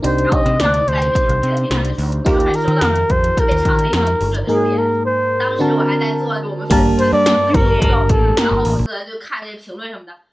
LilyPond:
<<
  \new Staff \with { instrumentName = "Flugelhorn" } { \time 4/4 \key ees \major \tempo 4 = 108 c''8 ees''8 d''8 c''2 r8 | g'8 bes'4 c''8 bes'4 bes'8. r16 | aes'8 bes'8 c''4 bes'4. r8 | \key g \minor r8 c''16 d''8. bes'8 bes'8 a'8 bes'8. r16 | }
  \new Staff \with { instrumentName = "FM electric piano" } { \time 4/4 \key ees \major <d' ees' g' c''>1 | <ees' f' g' bes'>1 | <bes ees' aes' bes'>2 <c' d' fis' a''>2 | \key g \minor <bes d' g' bes' a''>1 | }
  \new Staff \with { instrumentName = "FM electric piano" } { \clef bass \time 4/4 \key ees \major c4. r2 r8 | ees4. r2 r8 | aes,4. r8 d4. r8 | \key g \minor g,4. r2 r8 | }
  \new Staff \with { instrumentName = "Picked electric bass" } { \clef bass \time 4/4 \key ees \major c,8 r16 c16 d,8 d,8 r16 c,16 c8 c,8 d,8 | ees,8 r16 ees16 f,8 f,8 r16 ees,16 ees8 f,8 g,,8 | r1 | \key g \minor g,,8 r16 g,8 r16 g,,8 g,,8 a,,8 r16 g,,16 a,,16 bes,,16 | }
  \new DrumStaff \with { instrumentName = "Drums" } \drummode { \time 4/4 hh16 hh16 <hh bd>16 hh16 <hh sn>16 hh16 hh16 hh16 <hh bd>16 hh16 hh16 hh16 <hh sn>16 hh16 hho16 hh16 | <hh bd>16 hh16 hh16 hh16 <hh sn>16 hh16 <hh bd>16 hh16 <hh bd>16 hh16 <hh bd>16 hh16 <hh sn>16 hh16 hho16 hh16 | r4 r4 r4 r4 | <cymc hh bd>8 hh8 <hh sn tamb>8 <hh bd>8 <hh bd>8 <hh bd>8 <hh sn tamb>8 hho8 | }
>>